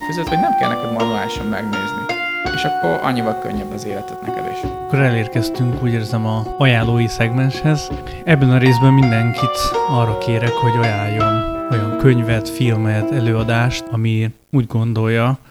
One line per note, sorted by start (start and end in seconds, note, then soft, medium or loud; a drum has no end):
0.00 0.62 B3 medium
0.00 1.71 D4 medium
0.00 0.26 F4 medium
0.00 0.25 A#5 medium
0.26 0.92 G2 medium
0.26 0.99 F4 medium
0.26 0.62 G5 medium
0.26 kick medium
0.63 2.40 B3 medium
0.63 0.98 D5 medium
1.00 2.08 F4 medium
1.00 1.70 A#4 medium
1.36 2.01 G2 medium
1.36 kick medium
1.72 2.81 D4 medium
1.72 2.08 A#4 medium
2.09 2.41 F4 medium
2.09 2.44 F5 medium
2.44 3.10 D3 medium
2.44 3.17 F#4 medium
2.44 4.60 F#5 medium
2.44 kick medium
2.81 5.00 C4 medium
3.18 3.89 F#4 medium
3.53 4.19 D3 medium
3.53 kick medium
3.90 4.27 F#4 medium
4.28 4.63 F#4 medium
4.63 5.29 D3 medium
4.63 5.34 F#4 medium
4.63 kick medium
5.00 6.84 C4 medium
5.35 5.54 E4 medium
5.54 6.08 F#4 medium
5.72 6.38 D3 medium
5.72 kick medium
6.09 6.44 F#4 medium
6.45 6.78 F#4 medium
6.81 7.47 D3 medium
6.81 7.53 F#4 medium
6.81 kick medium
7.19 9.35 C4 soft
7.54 8.26 F#4 medium
7.90 8.56 D3 medium
7.90 kick medium
8.27 8.63 F#4 medium
8.64 8.99 F#4 medium
8.64 9.00 A#5 medium
8.99 9.65 D3 medium
8.99 9.70 F#4 medium
8.99 9.37 F5 medium
8.99 kick medium
9.36 11.14 C4 medium
9.36 9.73 D5 medium
9.71 11.14 F#4 medium
9.71 10.45 A#4 medium
10.09 10.45 F#3 medium
10.09 kick medium
10.45 10.81 E3 medium
10.45 10.82 A#4 medium
10.81 11.18 D3 medium
10.81 11.18 F5 loud
11.18 11.84 C3 medium
11.18 11.91 E4 medium
11.18 13.34 E5 loud
11.18 kick medium
11.55 11.72 G3 medium
11.72 13.74 A#3 soft
11.92 13.00 E4 medium
12.28 12.94 C3 medium
12.28 kick medium
12.65 13.95 C4 medium
13.02 13.38 E4 medium
13.39 13.95 C3 medium
13.39 13.95 E4 medium
13.39 kick medium